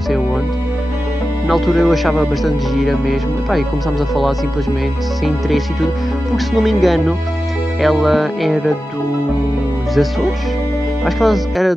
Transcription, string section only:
0.00 11.55 B5 medium
0.06 2.34 D4 medium
0.06 4.63 A4 medium
0.06 2.34 F#5 medium
2.37 4.65 C#4 medium
2.37 9.25 E5 medium
4.67 6.96 C#4 medium
4.67 9.25 G#4 medium
6.97 9.26 B3 medium
9.29 11.55 D4 medium
9.29 11.55 A4 medium
9.29 11.55 F#5 medium

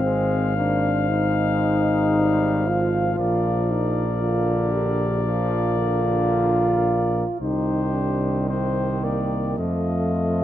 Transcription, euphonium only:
0.00 0.56 C4 medium
0.57 1.10 D4 medium
1.09 2.70 D#4 medium
2.69 3.72 F4 medium
3.70 4.04 D#4 medium
4.21 4.74 F4 medium
4.72 5.26 G4 medium
5.25 7.41 F4 medium
7.41 7.96 D#4 medium
7.94 8.50 D4 medium
8.49 9.05 C4 medium
9.04 9.60 A#3 medium
9.59 10.44 A3 medium

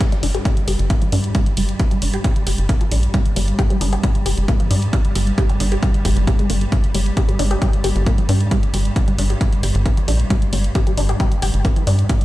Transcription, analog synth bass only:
0.23 0.40 G1 loud
0.68 0.76 G1 medium
0.79 0.96 G1 medium
1.12 1.30 G2 loud
1.57 1.74 G1 medium
2.02 2.19 G1 medium
2.47 2.56 G1 medium
2.58 2.75 G1 medium
2.92 3.09 A#1 loud
3.36 3.53 G1 loud
3.81 3.98 G1 loud
4.26 4.35 G1 medium
4.38 4.54 G1 medium
4.71 4.88 G2 loud
5.15 5.33 G1 medium
5.60 5.77 G1 medium
6.05 6.14 G1 medium
6.17 6.33 G1 medium
6.50 6.67 G1 medium
6.94 7.12 G1 loud
7.39 7.56 G1 loud
7.84 7.93 G1 medium
7.96 8.12 G1 medium
8.29 8.46 G2 loud
8.74 8.91 G1 loud
9.18 9.36 G1 medium
9.63 9.72 G1 medium
9.75 9.91 G1 medium
10.08 10.25 A#1 loud
10.53 10.70 G1 loud
10.98 11.15 G1 loud
11.42 11.51 G1 medium
11.54 11.71 G1 medium
11.87 12.04 G2 loud

